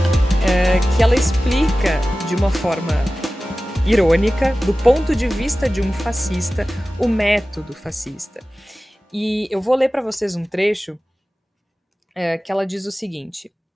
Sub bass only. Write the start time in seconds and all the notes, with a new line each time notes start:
Already playing: F2
0.13 G1
0.82 C2
1.51 G1
3.75 A#1
5.13 F1
5.48 D#2
5.57 A#1
5.65 C2
6.34 F2
7.03 C2
9.27 D2
10.48 D2
10.65 F2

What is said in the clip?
uh, que ela explica de uma forma irônica, do ponto de vista de um fascista, o método fascista. E eu vou ler para vocês um trecho uh, que ela diz o seguinte: